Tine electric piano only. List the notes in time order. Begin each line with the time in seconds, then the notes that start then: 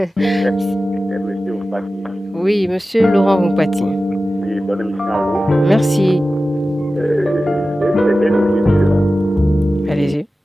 0.16 G3 D4 A4
0.22 A#4 F5
3.00 G3 D4 A4 A#4
3.04 F5
5.00 F5 D6
5.14 D5 A#5
5.35 A#4 G5
5.48 D3 D4 F4 A4
5.52 C5
7.26 F4 D5
7.46 A4 F5
7.82 F4 D5
7.94 G#3 D#4 F#4 A#4
7.98 B4
8.29 G#3 D#4 F#4 A#4 B4
8.65 G3 D4 F4 A4
8.69 A#4